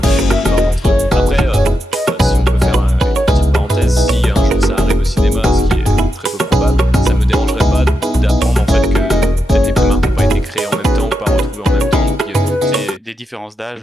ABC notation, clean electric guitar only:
X:1
M:4/4
L:1/16
Q:"Swing 16ths" 1/4=111
K:B
V:1 name="Clean electric guitar"
z [FA] [FA] z [FA]2 z4 [DF] z [EG] z [GB] [Ac] | [GB] z [Ac] z [GB] z [GB] [Ac] [GB] z [EG] [GB] z2 [Ac] z | z [FA] [FA] z [FA]2 z4 [DF] z [EG] z [GB] [Ac] | [GB] z [Ac] z [GB] z [GB] [Ac] [GB] z [EG] [GB] z2 [Ac] z |
z [FA] [FA] z [FA]2 z4 [DF] z [EG] z [GB] [Ac] | [GB] z [Ac] z [GB] z [GB] [Ac] [GB] z [EG] [GB] z2 [Ac] z |]